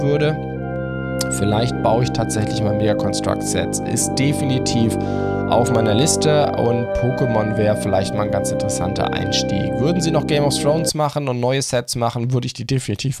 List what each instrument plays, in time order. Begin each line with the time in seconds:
Already playing: tuba C2, trombone D#3, euphonium C4, french horn section C5, trumpet section G5
0.30 french horn section A#4
0.56 trombone F3, french horn section C5, trumpet section F5
1.39 french horn section G#4
1.70 trombone D#3, euphonium D#4, french horn section G4, trumpet section G5
2.33 french horn section C5
2.89 tuba G#1, trombone D#3, trumpet section G5
3.43 trombone F3, french horn section G#4
3.95 tuba G1, trombone G3, french horn section G4, trumpet section G5
4.77 french horn section F4
5.03 euphonium B3, french horn section G4, trumpet section F5
5.58 euphonium C4
6.09 euphonium B3, trumpet section G5
6.58 french horn section B4
6.83 french horn section D5
7.08 tuba B1, euphonium D4, french horn section D#5
7.86 french horn section D5
8.12 tuba C2, french horn section C5, trumpet section G5
8.90 french horn section A#4
9.17 french horn section C5
9.94 french horn section G#4
10.18 trombone D#3, euphonium D#4, french horn section G4, trumpet section G5
10.43 french horn section A#4
10.70 french horn section C5